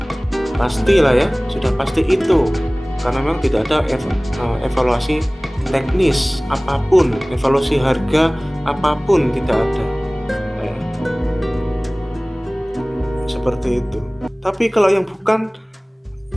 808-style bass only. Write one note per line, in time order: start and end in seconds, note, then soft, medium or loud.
0.00 0.53 G#1 medium
0.54 2.30 G#1 loud
2.32 4.08 G#1 medium
4.10 5.86 G#1 medium
5.88 7.64 G#1 medium
7.66 9.42 G#1 medium
9.43 11.19 G#1 medium
11.21 12.97 G#1 medium
12.99 13.88 G#1 medium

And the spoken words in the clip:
pastilah ya, sudah pasti itu karena memang tidak ada ev uh, evaluasi teknis apa pun, evaluasi harga apa pun tidak ada. Eh, seperti itu. Tapi kalau yang bukan